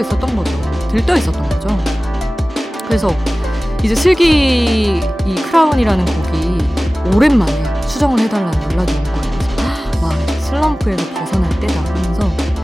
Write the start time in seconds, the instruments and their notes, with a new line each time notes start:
Already playing: analog synth pad F3 C4 G4 D5, tine electric piano C4 E4 F4 G4, impact
0.02 snare
0.07 sub bass D2, tine electric piano C4 E4, synth pluck C5, kick, closed hi-hat
0.12 tine electric piano F4 G4
0.19 snare
0.28 kick, snare, closed hi-hat
0.37 snare
0.45 synth pluck A4, snare, closed hi-hat
0.55 snare
0.60 sub bass D2, tine electric piano C4 E4, closed hi-hat
0.64 tine electric piano F4 G4
0.72 snare
0.81 sub bass A1, closed hi-hat
0.98 sub bass D2, kick, snare, closed hi-hat, open hi-hat
1.16 snare, closed hi-hat
1.25 kick, snare
1.32 tine electric piano A3 D4 E4 A4, analog synth pad A3 D5, closed hi-hat
1.42 sub bass A1, snare
1.47 sub bass A1, tine electric piano A3 D4, synth pluck D5, kick, closed hi-hat
1.51 tine electric piano E4 G4, closed hi-hat
1.69 snare, closed hi-hat
1.78 snare
1.86 synth pluck G5, snare, closed hi-hat
1.95 snare
2.00 sub bass A1, tine electric piano A3 D4, closed hi-hat
2.05 tine electric piano E4 G4
2.13 snare
2.21 sub bass E1, synth pluck E5, closed hi-hat
2.38 kick, closed hi-hat
2.49 snare
2.56 snare, closed hi-hat
2.65 snare
2.72 tine electric piano A3 D4 E4 G4, snare, closed hi-hat
2.83 snare
2.88 sub bass A1, tine electric piano A3 D4, synth pluck D5, kick, closed hi-hat
2.92 tine electric piano E4 G4, closed hi-hat
3.01 snare
3.09 kick, snare, closed hi-hat
3.18 snare
3.26 snare, closed hi-hat
3.36 snare
3.40 sub bass A1, tine electric piano A3 D4, synth pluck C5, closed hi-hat
3.45 tine electric piano E4 G4
3.53 snare
3.61 sub bass E1, closed hi-hat
3.79 kick, snare, closed hi-hat, open hi-hat
3.88 sub bass E1
3.96 sub bass D2, snare, closed hi-hat
4.06 kick, snare
4.12 tine electric piano A3 D4 E4 A4, closed hi-hat
4.23 sub bass E1, snare
4.28 sub bass D2, analog synth pad F3 C4 D5, tine electric piano C4 E4, synth pluck C5, kick, closed hi-hat
4.33 tine electric piano F4 G4
4.49 snare, closed hi-hat
4.58 snare
4.67 synth pluck F5, snare, closed hi-hat
4.76 snare
4.81 sub bass D2, tine electric piano C4 E4, closed hi-hat
4.85 tine electric piano F4 G4
4.94 snare
5.02 sub bass A1, synth pluck D5, closed hi-hat
5.19 kick, closed hi-hat
5.29 snare
5.36 snare, closed hi-hat
5.46 snare
5.53 tine electric piano C4 E4 F4 G4, synth pluck C5, snare, closed hi-hat
5.64 snare
5.69 sub bass D2, tine electric piano C4 E4, synth pluck C5, kick, closed hi-hat
5.73 tine electric piano F4 G4
5.81 snare
5.89 kick, snare, closed hi-hat
5.99 snare
6.06 synth pluck A4, snare, closed hi-hat
6.16 snare
6.21 sub bass D2, tine electric piano C4 E4, closed hi-hat
6.26 tine electric piano F4 G4
6.34 snare
6.42 sub bass A1, closed hi-hat
6.59 sub bass D2, kick, snare, closed hi-hat, open hi-hat
6.77 snare, closed hi-hat
6.86 kick, snare
6.93 tine electric piano A3 D4 E4 A4, analog synth pad A3 D5, closed hi-hat
7.04 sub bass A1, snare
7.09 sub bass A1, tine electric piano A3 D4, synth pluck A4, kick, closed hi-hat
7.13 tine electric piano E4 G4
7.30 snare, closed hi-hat
7.40 snare
7.47 synth pluck D5, snare, closed hi-hat
7.56 snare
7.61 sub bass A1, tine electric piano A3 D4, synth pluck E5, closed hi-hat
7.66 tine electric piano E4 G4
7.74 snare
7.82 sub bass E1, closed hi-hat
8.00 kick, closed hi-hat
8.09 snare
8.17 snare, closed hi-hat
8.26 snare
8.33 tine electric piano A3 D4 E4 G4, snare, closed hi-hat
8.49 sub bass A1, tine electric piano A3 D4, kick, snare, closed hi-hat
8.54 tine electric piano E4 G4
8.61 closed hi-hat
8.70 kick, snare, closed hi-hat
8.79 snare, closed hi-hat
8.88 snare, closed hi-hat
8.97 snare
9.02 sub bass A1, tine electric piano A3 D4, closed hi-hat
9.06 tine electric piano E4 G4, snare
9.15 snare
9.23 sub bass E1, snare, closed hi-hat
9.32 snare, closed hi-hat
9.40 kick, snare, closed hi-hat
9.49 sub bass E1, snare, closed hi-hat
9.56 sub bass D2, tine electric piano A3 D4 E4 G4, snare, closed hi-hat
9.67 kick, snare
9.76 closed hi-hat
9.85 sub bass E1, snare
9.90 sub bass D2, analog synth pad F3 C4 G4 D5, tine electric piano C4 E4, kick, closed hi-hat, crash
9.94 tine electric piano F4 G4
10.10 synth pluck D5, snare, closed hi-hat
10.19 snare
10.27 synth pluck E5, snare, closed hi-hat
10.37 snare
10.42 sub bass D2, tine electric piano C4 D4, closed hi-hat
10.47 tine electric piano F4 G4
10.54 snare
10.62 sub bass A1, synth pluck F5, closed hi-hat
10.81 kick, closed hi-hat
10.91 snare
10.98 snare, closed hi-hat
11.07 snare
11.14 tine electric piano C4 E4 F4 G4, synth pluck A5, snare, closed hi-hat
11.25 snare
11.30 sub bass D2, tine electric piano C4 E4, kick, closed hi-hat
11.35 tine electric piano F4 G4
11.43 snare
11.50 kick, snare, closed hi-hat
11.60 snare
11.68 snare, closed hi-hat
11.77 snare
11.83 sub bass D2, tine electric piano C4 E4, closed hi-hat
11.87 tine electric piano F4 G4
11.95 snare
12.03 sub bass A1, closed hi-hat
12.20 sub bass D2, kick, snare, closed hi-hat, open hi-hat
12.38 snare, closed hi-hat
12.47 kick, snare
12.55 tine electric piano A3 D4 E4 A4, analog synth pad A3 D5, closed hi-hat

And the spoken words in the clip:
있었던 거죠. 들떠 있었던 거죠. 그래서 이제 슬기 이 크라운이라는 곡이 오랜만에 수정을 해달라는 연락이 온 거예요. 그래서 와 이제 슬럼프에서 벗어날 때다 하면서